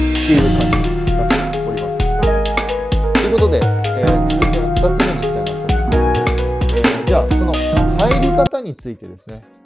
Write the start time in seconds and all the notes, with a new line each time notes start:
Already playing: B1 B2 B3 D#4 F#4, reverse cymbal
0.15 open hi-hat
0.34 D#3 D#4
0.38 D#1 A#1 F#2 F3 D#4 F5, closed hi-hat, crash
0.42 F#3
0.61 closed hi-hat
0.73 D#1, cross-stick
0.84 F4, closed hi-hat
1.07 D#1, closed hi-hat
1.19 F#4
1.31 snare, closed hi-hat
1.53 G#4, closed hi-hat
1.77 closed hi-hat
2.00 D#1 F#5, closed hi-hat
2.19 G#3 G#4 A#4 G#5
2.23 G#1, closed hi-hat
2.27 D#5
2.45 closed hi-hat
2.57 cross-stick
2.69 B4, closed hi-hat
2.92 G#1, closed hi-hat
3.04 A#4
3.15 snare, closed hi-hat
3.27 B1
3.38 D#2 B4, closed hi-hat
3.61 G#2 A#4 F#5, closed hi-hat
3.84 G#4 F5, closed hi-hat
4.03 D#3 D#4
4.07 D#1 A#1 F#2 F3 D#4 F5, closed hi-hat
4.12 F#3
4.30 closed hi-hat
4.42 D#1, cross-stick
4.53 F4, closed hi-hat
4.65 F1
4.76 D#1, closed hi-hat
4.88 F#4
5.00 snare, closed hi-hat
5.22 G#4, closed hi-hat
5.34 A#1
5.47 closed hi-hat
5.52 D#1
5.69 A#1 F#5, closed hi-hat
5.88 B2 B3
5.92 B1 D#4 A#4 G#5, closed hi-hat
5.96 F#4
6.15 B2, closed hi-hat
6.27 B1, cross-stick
6.38 B4, closed hi-hat
6.61 B1, closed hi-hat
6.69 A#4, closed hi-hat
6.77 closed hi-hat
6.84 snare, closed hi-hat
7.07 B1 B4, closed hi-hat
7.31 B1 D#4 F#5, closed hi-hat
7.54 D#5, open hi-hat
7.73 D#3 D#4 F5
7.77 D#1 A#1 F#2 A#2 D#3 F3 D#4 F5, closed hi-hat
7.81 F#3
7.99 closed hi-hat
8.11 D#1, cross-stick
8.23 F4, closed hi-hat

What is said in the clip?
ていう感じになっております。はい。ということで、えー、続いてね、二つ目に行きたいなと思うんですけど、えー、じゃあ、その入り方についてですね、